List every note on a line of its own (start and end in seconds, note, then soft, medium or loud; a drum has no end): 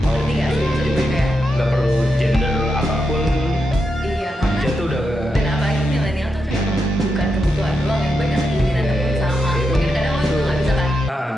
0.03 1.15 D1 loud
0.03 1.17 D2 loud
0.03 kick loud
0.03 open hi-hat medium
0.50 1.42 C5 medium
0.96 snare loud
0.96 open hi-hat soft
1.19 2.31 C2 loud
1.19 2.33 C3 loud
1.19 kick loud
1.43 2.31 D5 medium
1.88 open hi-hat medium
2.34 3.23 D1 loud
2.34 3.26 D2 loud
2.34 2.80 G5 loud
2.34 kick loud
2.80 3.71 F5 medium
2.80 snare loud
2.80 open hi-hat medium
3.26 3.70 C2 medium
3.26 3.72 C3 loud
3.26 kick loud
3.26 snare soft
3.72 4.16 D1 medium
3.72 4.10 D2 medium
3.72 4.61 F5 medium
3.72 kick medium
3.72 open hi-hat medium
4.42 4.64 G1 loud
4.42 4.64 G2 loud
4.42 kick loud
4.42 snare soft
4.64 4.88 D1 medium
4.64 4.87 D2 medium
4.64 snare loud
4.64 open hi-hat medium
4.88 5.32 D1 medium
4.88 5.26 D2 medium
5.34 6.01 D2 loud
5.34 6.03 D3 loud
5.34 kick loud
5.59 open hi-hat medium
6.04 6.48 D1 medium
6.04 6.42 D2 medium
6.50 7.40 G1 loud
6.50 7.42 G2 loud
6.50 snare medium
6.77 snare medium
7.00 snare medium
7.21 floor tom medium
7.43 8.55 D1 medium
7.43 8.58 D2 loud
7.43 kick loud
7.43 open hi-hat medium
7.90 8.50 F5 loud
8.36 snare medium
8.36 open hi-hat medium
8.50 8.78 E5 loud
8.58 9.71 C2 loud
8.58 9.73 C3 loud
8.58 kick loud
8.83 9.28 D5 loud
9.28 9.74 C5 loud
9.28 open hi-hat medium
9.74 10.64 D1 medium
9.74 10.66 D2 loud
9.74 10.66 D5 medium
9.74 kick loud
10.22 snare loud
10.22 open hi-hat medium
10.67 11.10 C2 medium
10.67 11.10 C3 loud
10.67 11.10 C5 loud
10.67 kick loud